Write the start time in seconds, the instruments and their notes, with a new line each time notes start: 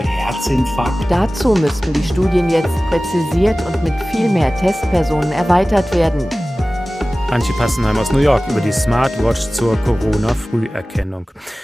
Already playing: grand piano G#3 D#4 G4 A#4 C5, string machine G#3 C4 G4
0.04 flute A#5, kick, low conga, shaker
0.19 shaker
0.31 flute A#5, open hi-hat, low bongo, shaker
0.45 log drum bass G#1, grand piano G#3 D#4 G4 A#4 D5, high bongo, shaker
0.58 kick, high bongo, shaker
0.74 shaker
0.86 log drum bass G#1, cross-stick, open hi-hat, low bongo, shaker
0.99 grand piano G#3 D#4 G4 A#4 D5, kick, shaker
1.12 log drum bass G#2, kick, low conga, shaker
1.28 shaker
1.40 log drum bass G#1, cross-stick, open hi-hat, high bongo, low conga, shaker
1.55 cross-stick, snare, low bongo, shaker
1.68 kick, clap, high bongo, shaker
1.83 log drum bass G#1, cross-stick, snare, shaker
1.95 log drum bass G1, snare, mid tom, open hi-hat, shaker
2.10 log drum bass A#1, shaker
2.21 grand piano D#3 D#4 F4 G4 D5, string machine D#3 A#3 F4 D5, flute G5, kick, low conga, shaker
2.37 shaker
2.50 open hi-hat, low bongo, shaker
2.63 log drum bass D#2, grand piano D#3 D#4 F4 G4 C#5, flute A#5, cross-stick, high bongo, shaker
2.73 grand piano D5, kick, high bongo, shaker
2.92 cross-stick, shaker
3.04 log drum bass F2, open hi-hat, low bongo, shaker
3.19 shaker
3.31 log drum bass D#2, flute F5, kick, low conga, shaker
3.46 log drum bass D2, shaker
3.57 grand piano D#3 D#4 F4 G4 A#4, cross-stick, open hi-hat, high bongo, low conga, shaker
3.74 log drum bass C2, cross-stick, low bongo, shaker
3.86 flute G5, kick, high bongo, shaker
4.01 cross-stick, shaker
4.13 mid tom, open hi-hat, shaker
4.28 shaker
4.39 grand piano A#3 F4 A4 C5 D5, string machine A#3 A4, flute G5, kick, low conga, shaker
4.56 shaker
4.68 open hi-hat, low bongo, shaker
4.81 log drum bass A#1, grand piano A#3 F4 A4 C5 D5, high bongo, shaker
4.94 flute F5, kick, high bongo, shaker
5.10 shaker
5.22 log drum bass G1, cross-stick, open hi-hat, low bongo, shaker
5.36 grand piano A#3 F4 A4 C5 F5, flute D5, shaker
5.49 log drum bass A1, kick, low conga, shaker
5.65 log drum bass A#1, shaker
5.77 cross-stick, open hi-hat, high bongo, low conga, shaker
5.92 log drum bass A#1, cross-stick, snare, low bongo, shaker
6.04 kick, high bongo, shaker
6.19 shaker
6.31 flute F5, snare, mid tom, open hi-hat, shaker
6.47 shaker
6.57 grand piano F#3 F#4 G#4 A#4 F5, string machine F#3 C#4 G#4 A#4 F5, flute F#5, kick, low conga, shaker
6.74 shaker
6.86 flute F#5, open hi-hat, low bongo, shaker
6.99 log drum bass F#1, grand piano F#3 F#4 G#4 A#4 G#5, cross-stick, high bongo, shaker
7.13 flute A#5, kick, high bongo, shaker
7.28 cross-stick, shaker
7.41 log drum bass A#1, flute C6, open hi-hat, low bongo, shaker
7.56 shaker
7.67 log drum bass F#1, kick, low conga, shaker
7.83 log drum bass F#1, shaker
7.94 grand piano F#3 F#4 G#4 A#4 D#5, flute A#5, cross-stick, open hi-hat, high bongo, low conga, shaker
8.10 log drum bass F1, cross-stick, low bongo, shaker
8.22 flute F#5, kick, high bongo, shaker
8.37 cross-stick, shaker
8.48 grand piano G#3 D#4 G4 A#4 B4, string machine G#3 C4 G4, flute F5, mid tom, open hi-hat, shaker
8.58 grand piano C5
8.65 flute D#5, shaker
8.77 kick, low conga, shaker
8.92 shaker
9.04 open hi-hat, low bongo, shaker
9.18 log drum bass G#1, grand piano G#3 D#4 G4 A#4 C5, high bongo, shaker
9.31 kick, high bongo, shaker
9.46 shaker
9.58 log drum bass F1, cross-stick, open hi-hat, low bongo, shaker
9.72 grand piano G#3 D#4 G4 A#4 D5, kick, shaker
9.85 log drum bass G1, kick, low conga, shaker
10.01 log drum bass G#1, shaker
10.13 cross-stick, open hi-hat, high bongo, low conga, shaker
10.28 log drum bass G#1, cross-stick, snare, low bongo, shaker
10.95 kick, shaker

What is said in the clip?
Herzinfarkt. Dazu müssten die Studien jetzt präzisiert und mit viel mehr Testpersonen erweitert werden. Antje Passenheim aus New York über die Smartwatch zur Corona-Früherkennung.